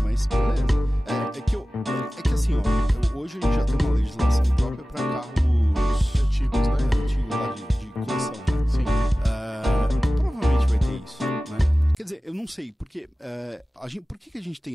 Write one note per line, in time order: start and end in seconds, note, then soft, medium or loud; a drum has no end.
0.00 0.27 G1 loud
0.31 0.99 G1 medium
0.31 0.46 A#2 medium
0.31 0.48 A#3 medium
0.31 0.48 D4 medium
0.31 0.49 G4 medium
0.31 closed hi-hat medium
0.56 0.64 C3 medium
0.56 closed hi-hat soft
0.69 0.84 D3 medium
0.69 kick loud
0.69 cross-stick loud
0.69 closed hi-hat medium
1.08 1.23 A#2 medium
1.08 1.26 A#3 medium
1.08 1.26 D4 medium
1.08 1.27 G4 medium
1.08 closed hi-hat medium
1.34 closed hi-hat medium
1.48 kick loud
1.48 closed hi-hat medium
1.74 1.81 A2 medium
1.86 2.02 C3 medium
1.86 2.03 A3 medium
1.86 2.04 D4 medium
1.86 2.04 F#4 loud
1.86 closed hi-hat medium
2.12 closed hi-hat soft
2.25 2.60 A1 medium
2.25 2.40 D3 medium
2.25 kick loud
2.25 cross-stick loud
2.25 closed hi-hat medium
2.52 2.59 D3 medium
2.64 2.99 F#1 medium
2.64 2.79 A2 medium
2.64 2.82 A3 medium
2.64 2.82 D4 medium
2.64 2.82 F#4 medium
2.64 open hi-hat medium
2.89 kick medium
2.89 cross-stick medium
2.89 closed hi-hat medium
3.03 kick loud
3.03 closed hi-hat loud
3.42 3.77 G1 medium
3.42 3.57 A#2 medium
3.42 3.59 A#3 medium
3.42 3.60 D4 medium
3.42 3.60 G4 medium
3.42 closed hi-hat medium
3.67 3.76 C3 medium
3.67 closed hi-hat soft
3.80 4.03 A#1 loud
3.80 3.96 D3 medium
3.80 kick loud
3.80 cross-stick loud
3.80 closed hi-hat medium
4.19 4.55 C2 loud
4.19 4.34 A#2 medium
4.19 4.37 A#3 medium
4.19 4.37 D4 medium
4.19 4.38 G4 medium
4.19 cross-stick medium
4.19 closed hi-hat medium
4.44 closed hi-hat medium
4.58 4.73 C3 medium
4.58 kick loud
4.58 closed hi-hat medium
4.97 5.12 C3 medium
4.97 5.14 A3 medium
4.97 5.15 D4 medium
4.97 5.15 F#4 medium
4.97 closed hi-hat medium
5.23 closed hi-hat soft
5.36 5.71 D2 loud
5.36 kick loud
5.36 cross-stick loud
5.36 closed hi-hat medium
5.75 5.98 F#1 medium
5.75 5.92 A3 medium
5.75 5.93 D4 medium
5.75 5.93 F#4 medium
5.75 open hi-hat medium
6.00 kick loud
6.00 closed hi-hat medium
6.15 6.49 G1 loud
6.15 kick loud
6.15 closed hi-hat loud
6.52 7.22 G1 medium
6.52 6.68 A#2 medium
6.52 6.70 A#3 medium
6.52 6.70 D4 medium
6.52 6.71 G4 medium
6.52 closed hi-hat medium
6.79 6.87 C3 medium
6.79 closed hi-hat soft
6.92 7.07 D3 medium
6.92 kick loud
6.92 cross-stick loud
6.92 closed hi-hat medium
7.30 7.46 A#2 medium
7.30 7.48 A#3 medium
7.30 7.48 D4 medium
7.30 7.49 G4 medium
7.30 closed hi-hat medium
7.57 closed hi-hat medium
7.70 kick loud
7.70 closed hi-hat medium
7.96 8.03 A2 medium
8.08 8.24 C3 medium
8.08 8.26 A3 medium
8.08 8.26 D4 medium
8.08 8.27 F#4 loud
8.08 closed hi-hat medium
8.34 closed hi-hat soft
8.47 8.82 A1 medium
8.47 8.63 D3 medium
8.47 kick loud
8.47 cross-stick loud
8.47 closed hi-hat medium
8.74 8.81 C3 medium
8.85 9.21 F#1 medium
8.85 9.02 A2 medium
8.85 9.03 A3 medium
8.85 9.04 D4 medium
8.85 9.04 F#4 medium
8.85 open hi-hat medium
9.12 kick medium
9.12 closed hi-hat medium
9.25 kick loud
9.25 closed hi-hat loud
9.63 9.99 G1 medium
9.63 9.79 A#2 medium
9.63 9.81 A#3 medium
9.63 9.81 D4 medium
9.63 9.82 G4 medium
9.63 closed hi-hat medium
9.90 9.98 C3 medium
9.90 closed hi-hat soft
10.03 10.26 A#1 loud
10.03 10.18 D3 medium
10.03 kick loud
10.03 cross-stick loud
10.03 closed hi-hat medium
10.42 10.77 C2 loud
10.42 10.57 A#2 medium
10.42 10.59 A#3 medium
10.42 10.60 D4 medium
10.42 10.60 G4 medium
10.42 cross-stick medium
10.42 closed hi-hat medium
10.68 closed hi-hat medium
10.81 10.96 C3 medium
10.81 kick loud
10.81 closed hi-hat medium
11.20 11.35 C3 medium
11.20 11.37 A3 medium
11.20 11.38 D4 medium
11.20 11.38 F#4 loud
11.20 closed hi-hat medium
11.46 closed hi-hat soft
11.59 11.93 D2 medium
11.59 kick loud
11.59 cross-stick loud
11.59 closed hi-hat medium